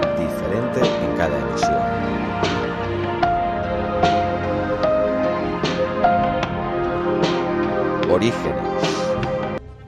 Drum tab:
SD |----o-------o---|----o-------o---|----o-------o---|
FT |o-----o------ooo|o-----o-------oo|o-----o-------oo|
BD |o-------o-------|o-------o-------|o-------o-----o-|